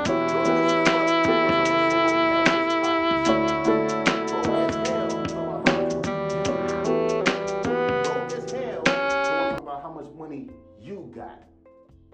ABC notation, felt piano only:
X:1
M:4/4
L:1/8
Q:"Swing 16ths" 1/4=75
K:Edor
V:1 name="Felt piano"
[E,B,FGc] [E,B,FGB] z [E,B,FGA]2 z3 | [D,A,EFc] [D,A,EFA] z [D,A,EF^de]2 z [E,B,FGc=d]2 | [E,B,FGc] [E,B,FGB] z [E,B,FGB]2 z3 |]